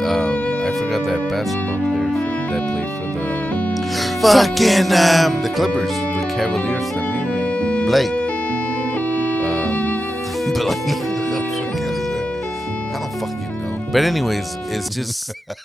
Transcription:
0.00 1.39 G2 medium
0.00 0.41 A3 medium
0.00 0.07 D4 soft
0.00 1.40 B4 medium
0.00 0.20 D5 soft
0.07 0.43 D4 medium
0.30 0.66 D3 medium
0.39 0.77 B3 medium
0.52 0.89 D5 medium
0.75 1.43 D4 loud
0.75 1.12 D4 medium
1.00 1.35 D3 medium
1.22 1.58 D5 medium
1.43 3.47 G2 medium
1.43 2.50 B3 loud
1.43 1.78 G4 medium
1.70 2.05 D4 soft
1.81 2.17 D4 medium
1.92 2.27 D5 medium
2.14 2.50 D4 medium
2.14 2.50 E4 medium
2.37 2.73 D3 medium
2.48 2.81 A3 medium
2.48 2.84 F#4 medium
2.60 2.96 D5 medium
2.80 3.48 G3 loud
2.80 3.19 D4 medium
2.80 3.16 G4 medium
3.06 3.42 D3 medium
3.18 3.53 E4 medium
3.29 3.51 D5 soft
3.48 5.51 F#2 medium
3.48 3.85 A3 medium
3.48 5.56 F#4 medium
3.74 4.10 D4 soft
3.83 4.52 B3 medium
3.96 4.32 D5 medium
4.18 4.54 D4 medium
4.43 4.78 F#3 medium
4.51 4.86 C4 medium
4.66 5.01 D5 medium
4.87 5.24 D4 medium
4.87 5.54 E4 loud
5.12 5.47 F#3 medium
5.34 5.69 D5 medium
5.53 7.56 F#2 medium
5.53 6.57 D4 loud
5.53 5.91 B4 medium
5.80 6.14 D4 medium
5.90 6.24 A4 medium
6.01 6.36 D5 medium
6.23 6.59 D4 medium
6.23 6.58 F#4 medium
6.46 6.82 F#3 medium
6.56 6.92 C4 loud
6.56 6.92 G4 medium
6.68 7.04 D5 medium
6.90 7.58 B3 loud
6.90 7.27 D4 medium
6.90 7.25 A4 medium
7.15 7.51 F#3 medium
7.27 8.30 B4 medium
7.37 7.59 D5 medium
7.59 9.61 E2 medium
7.59 7.93 A3 loud
7.83 8.19 E4 medium
7.92 8.62 B3 medium
8.07 8.42 B4 medium
8.28 8.64 E4 medium
8.28 8.98 A4 medium
8.49 8.86 B2 medium
8.61 8.96 C4 loud
8.72 9.09 B4 medium
8.95 9.64 E4 loud
8.95 9.32 E4 medium
8.95 10.35 G4 medium
9.17 9.54 B2 medium
9.41 9.77 B4 medium
9.63 11.68 E2 medium
9.63 9.99 A3 loud
9.86 10.23 E4 soft
9.97 10.68 B3 medium
10.09 10.46 B4 medium
10.33 10.70 E4 medium
10.33 10.69 B4 medium
10.57 10.93 B2 medium
10.66 11.04 C4 medium
10.66 11.02 A4 medium
10.79 11.16 B4 medium
11.02 11.72 E4 loud
11.02 11.40 E4 soft
11.02 11.74 G4 medium
11.27 11.63 B2 soft
11.49 11.72 B4 medium
11.71 13.84 D2 medium
11.71 12.08 E3 medium
11.71 12.44 B4 medium
11.97 12.33 F#4 soft
12.07 12.78 F#3 medium
12.21 12.57 D5 soft
12.43 12.80 F#4 soft
12.43 13.15 A4 medium
12.67 13.05 A2 soft
12.76 12.95 G3 medium
12.90 13.28 D5 soft
12.96 13.12 B3 medium
13.11 13.87 A3 medium
13.11 13.51 F#4 soft
13.11 13.53 F#4 soft
13.37 13.77 A2 soft
13.50 13.85 E4 soft
13.63 14.03 D5 soft
13.86 14.88 D2 soft
13.86 14.88 F#3 medium
13.86 14.88 F#4 soft
14.12 14.52 F#4 soft
14.37 14.76 D5 soft
14.62 14.88 F#4 soft

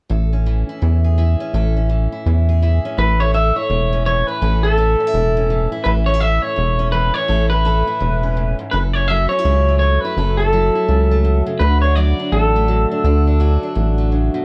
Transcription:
0.10 0.64 A1 medium
0.10 0.81 A2 medium
0.10 1.04 A4 medium
0.33 1.40 C#4 medium
0.46 1.17 E3 medium
0.69 1.18 E4 medium
0.82 1.36 E2 medium
0.82 1.54 A2 medium
1.04 1.53 G#4 medium
1.18 1.88 E3 medium
1.18 2.12 E4 soft
1.40 1.76 C#4 medium
1.54 2.08 A1 medium
1.54 2.25 A2 medium
1.54 2.48 A4 medium
1.77 2.84 C#4 medium
1.90 2.61 E3 medium
2.12 2.62 E4 medium
2.26 2.80 E2 medium
2.26 2.97 A2 medium
2.49 2.97 G#4 medium
2.62 3.33 E3 medium
2.62 2.97 E4 medium
2.85 2.97 C#4 medium
2.98 3.52 A1 medium
2.98 3.69 A2 medium
2.98 3.34 A4 medium
2.98 3.21 B4 medium
3.20 3.56 E4 medium
3.20 3.33 C#5 medium
3.34 4.06 E3 medium
3.34 4.42 A4 medium
3.34 3.56 E5 medium
3.56 4.28 E4 medium
3.56 4.05 C#5 medium
3.70 4.24 E1 medium
3.70 4.41 A2 medium
3.93 5.00 C#4 medium
4.06 4.77 E3 medium
4.06 4.27 C#5 medium
4.27 4.64 E4 medium
4.27 4.65 B4 medium
4.42 4.96 A1 medium
4.42 5.14 A2 medium
4.42 5.85 A4 medium
4.63 4.78 E4 medium
4.63 5.67 A4 medium
4.78 5.50 E3 medium
4.78 5.00 E4 medium
5.00 5.07 C#4 medium
5.07 5.71 E4 soft
5.14 5.68 E1 medium
5.14 5.84 A2 medium
5.37 6.07 C#4 medium
5.50 6.20 E3 medium
5.72 6.07 E4 medium
5.84 6.40 A1 medium
5.84 6.56 A2 medium
5.84 6.21 A4 medium
5.84 5.90 B4 medium
6.06 6.14 C#4 medium
6.06 6.20 C#5 medium
6.14 6.42 E4 soft
6.20 6.92 E3 medium
6.20 7.29 A4 medium
6.20 6.42 E5 medium
6.42 7.15 E4 medium
6.42 6.92 C#5 medium
6.56 7.11 E1 medium
6.56 7.27 A2 medium
6.79 8.23 C#4 medium
6.92 7.65 E3 medium
6.92 7.14 B4 medium
7.14 7.51 E4 medium
7.14 7.49 C#5 medium
7.28 7.83 A1 medium
7.28 7.99 A2 medium
7.28 7.66 A4 medium
7.50 7.87 E4 medium
7.50 8.54 B4 medium
7.65 9.09 E3 medium
7.65 8.73 A4 medium
7.87 8.76 E4 medium
8.00 8.55 E1 medium
8.00 8.36 A2 medium
8.23 9.31 C#4 medium
8.37 8.58 A2 medium
8.59 8.72 G#2 medium
8.71 9.27 F#1 medium
8.71 10.17 F#2 medium
8.71 9.09 A4 medium
8.71 8.78 B4 medium
8.93 9.31 E4 medium
8.93 9.08 C#5 medium
9.08 9.81 F#3 medium
9.08 10.18 A4 medium
9.08 9.29 E5 medium
9.29 9.39 C#4 medium
9.29 9.78 C#5 medium
9.39 10.03 E4 soft
9.45 9.99 C#2 medium
9.45 9.81 C#3 medium
9.68 11.11 A3 medium
9.79 10.43 F#3 medium
9.79 10.01 C#5 medium
10.01 10.39 B4 medium
10.05 10.16 E4 medium
10.17 10.71 F#1 medium
10.17 11.61 F#2 medium
10.17 11.61 A4 medium
10.37 10.52 E4 medium
10.37 11.42 A4 medium
10.53 11.96 F#3 medium
10.53 10.74 E4 medium
10.75 11.59 E4 medium
10.88 11.42 C#2 medium
10.88 11.24 C#3 medium
11.11 12.55 A3 medium
11.25 11.46 B2 medium
11.46 11.60 C#3 medium
11.59 12.14 D2 medium
11.59 13.03 D3 medium
11.59 11.97 F#4 medium
11.59 11.81 B4 medium
11.82 12.19 D4 medium
11.82 11.95 C#5 medium
11.95 12.67 F#3 medium
11.95 13.04 F#4 medium
11.95 12.32 D5 medium
12.19 12.90 D4 medium
12.32 12.86 A1 medium
12.32 13.02 A2 medium
12.32 14.08 A4 medium
12.56 13.98 A3 medium
12.68 13.02 F#3 medium
12.91 13.03 D4 medium
13.04 13.58 D2 medium
13.04 14.12 D3 medium
13.04 13.39 F#4 medium
13.27 13.62 D4 medium
13.40 14.45 F#3 medium
13.40 14.45 F#4 medium
13.63 14.45 D4 medium
13.75 14.30 A1 medium
13.75 14.45 A2 medium
13.98 14.45 A3 medium
14.12 14.34 C#3 medium
14.34 14.45 B2 medium

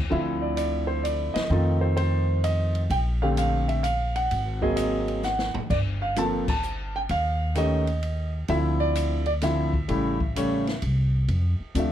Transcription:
0.10 1.32 D2 medium
0.10 1.41 D3 medium
0.10 1.41 F3 medium
0.10 1.41 C4 medium
0.10 1.42 E4 medium
0.10 0.19 E5 medium
0.42 0.55 D5 medium
0.56 0.89 D5 medium
0.56 hi-hat pedal medium
0.56 ride medium
0.87 1.04 C5 medium
1.03 1.33 D5 medium
1.03 hi-hat pedal medium
1.03 ride medium
1.34 1.83 D#5 medium
1.34 muted upright bass stroke soft
1.34 snare medium
1.34 ride medium
1.50 2.86 F2 medium
1.50 2.81 D#3 medium
1.50 2.81 A3 medium
1.50 2.82 C4 medium
1.50 2.82 F4 medium
1.81 1.95 C5 medium
1.97 2.40 C5 medium
1.97 ride medium
2.44 2.80 D#5 medium
2.44 hi-hat pedal medium
2.44 ride medium
2.75 ride medium
2.90 4.26 A#1 medium
2.90 2.98 G5 loud
2.90 ride medium
3.22 3.81 D3 medium
3.22 3.81 A3 medium
3.22 3.81 C4 medium
3.22 3.81 G4 medium
3.22 3.27 F5 medium
3.37 3.67 F5 loud
3.37 hi-hat pedal medium
3.37 ride medium
3.68 3.83 E5 medium
3.68 ride soft
3.83 4.16 F5 medium
3.83 hi-hat pedal medium
3.83 ride medium
4.16 4.59 F#5 loud
4.16 ride medium
4.31 5.51 G#1 medium
4.31 ride medium
4.62 5.21 F#3 medium
4.62 5.21 A#3 medium
4.62 5.21 C4 medium
4.62 5.21 G#4 medium
4.62 4.75 D#5 medium
4.62 kick medium
4.76 5.25 D#5 medium
4.76 hi-hat pedal medium
4.76 ride medium
5.08 ride soft
5.23 5.60 F#5 medium
5.23 snare medium
5.23 hi-hat pedal medium
5.39 snare medium
5.54 muted upright bass stroke soft
5.54 floor tom medium
5.70 7.06 G1 medium
5.70 5.77 D5 medium
5.70 kick medium
5.70 crash medium
6.02 6.17 F5 medium
6.16 6.45 F3 medium
6.16 6.45 A#3 medium
6.16 6.45 C4 medium
6.16 6.45 A4 medium
6.16 6.25 A5 loud
6.16 hi-hat pedal medium
6.16 ride medium
6.48 6.92 A5 loud
6.48 kick medium
6.48 crash medium
6.63 hi-hat pedal medium
6.96 7.01 G5 loud
7.09 8.45 D#2 medium
7.09 7.54 F5 loud
7.09 ride medium
7.55 7.84 D#3 medium
7.55 7.84 A3 medium
7.55 7.84 C#4 medium
7.55 7.84 G4 medium
7.55 8.31 D#5 medium
7.55 hi-hat pedal medium
7.55 ride medium
7.87 ride soft
8.03 ride medium
8.48 9.85 D2 medium
8.48 9.20 D3 medium
8.48 9.20 F3 medium
8.48 9.21 C4 medium
8.48 9.21 E4 medium
8.48 8.57 E5 loud
8.48 ride medium
8.80 9.25 D5 loud
8.95 hi-hat pedal medium
8.95 ride medium
9.26 9.31 D5 loud
9.26 ride soft
9.41 9.70 D3 medium
9.41 9.70 F3 medium
9.41 9.71 C4 medium
9.41 9.71 E4 medium
9.41 10.79 E5 medium
9.41 snare soft
9.41 hi-hat pedal medium
9.41 ride medium
9.74 kick medium
9.88 10.78 A1 medium
9.88 10.16 C#3 medium
9.88 10.17 G3 medium
9.88 10.17 A3 medium
9.88 10.17 E4 medium
9.88 ride medium
10.20 kick medium
10.35 10.63 C#3 medium
10.35 10.64 G3 medium
10.35 10.64 A3 medium
10.35 10.64 C#4 medium
10.35 hi-hat pedal medium
10.35 ride medium
10.67 snare medium
10.67 ride soft
10.82 11.25 C2 medium
10.82 ride medium
11.28 11.57 F2 medium
11.28 ride medium
11.60 muted upright bass stroke soft
11.75 11.91 D2 medium
11.75 11.91 C3 medium
11.75 11.91 F3 medium
11.75 11.91 A3 medium
11.75 11.91 D4 medium
11.75 hi-hat pedal medium
11.75 ride medium
11.79 11.91 E5 medium

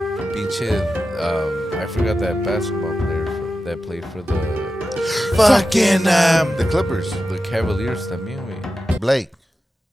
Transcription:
0.00 4.30 G2 medium
0.00 0.18 G4 medium
0.00 0.95 G4 medium
0.17 0.70 A#4 medium
0.17 darbuka tek medium
0.17 frame drum medium
0.21 0.30 A#4 medium
0.30 0.36 A#4 soft
0.36 0.44 A#4 medium
0.44 0.49 A#4 medium
0.44 darbuka ka soft
0.49 0.58 A#4 medium
0.59 1.22 A#4 medium
0.68 0.96 D5 loud
0.68 1.70 D5 medium
0.68 darbuka dum medium
0.68 frame drum medium
0.95 1.20 C5 medium
0.95 2.01 C5 medium
0.95 darbuka tek medium
0.95 frame drum medium
1.19 1.72 A#4 medium
1.19 1.79 A#4 medium
1.19 darbuka ka soft
1.71 1.96 A4 medium
1.71 2.43 A4 medium
1.71 darbuka tek medium
1.71 frame drum medium
1.85 darbuka ka soft
1.96 2.49 F4 medium
1.96 2.23 F4 medium
1.96 darbuka dum medium
1.96 frame drum loud
2.10 darbuka ka soft
2.24 3.59 F4 medium
2.43 3.60 A4 soft
2.48 2.62 F#4 medium
2.48 3.99 G4 medium
2.48 darbuka tek medium
2.48 frame drum medium
2.62 4.03 G4 medium
2.75 darbuka ka soft
2.99 darbuka dum medium
2.99 frame drum medium
3.26 darbuka tek medium
3.26 frame drum medium
3.52 darbuka ka soft
4.03 darbuka tek medium
4.03 frame drum medium
4.17 darbuka ka soft
4.28 8.90 G2 medium
4.28 4.42 G4 medium
4.28 darbuka dum medium
4.28 frame drum medium
4.32 4.85 G4 medium
4.32 4.56 A4 medium
4.42 5.68 G4 medium
4.42 darbuka ka soft
4.56 4.87 A4 medium
4.81 4.96 A#4 medium
4.81 4.89 A#4 medium
4.81 darbuka tek medium
4.81 frame drum medium
4.88 4.98 C5 medium
4.96 5.83 A#4 medium
4.96 5.36 A#4 loud
5.07 darbuka ka soft
5.32 6.32 D5 medium
5.32 5.60 D5 loud
5.32 darbuka dum medium
5.32 frame drum medium
5.58 5.76 C5 medium
5.58 darbuka tek medium
5.58 frame drum medium
5.76 5.86 C5 medium
5.83 5.95 A#4 medium
5.83 6.38 A#4 medium
5.83 darbuka ka soft
5.90 6.34 C5 medium
5.95 6.60 A#4 medium
6.34 7.40 C5 medium
6.34 6.63 C5 medium
6.34 darbuka tek medium
6.34 frame drum medium
6.47 darbuka ka soft
6.60 7.12 A#4 medium
6.60 darbuka dum medium
6.60 frame drum medium
6.74 darbuka ka soft
6.86 darbuka ka soft
7.06 7.18 A4 soft
7.12 8.61 A#4 medium
7.12 darbuka tek medium
7.12 frame drum medium
7.37 darbuka ka soft
7.62 darbuka dum medium
7.62 frame drum medium
7.88 darbuka tek medium
7.88 frame drum medium
8.13 darbuka ka soft
8.38 darbuka tek soft
8.51 darbuka ka medium
8.64 darbuka tek medium
8.64 frame drum medium
8.77 darbuka ka medium
8.89 8.98 G2 medium
8.89 8.98 C5 medium
8.89 riq medium
8.89 frame drum loud
8.89 darbuka dum medium

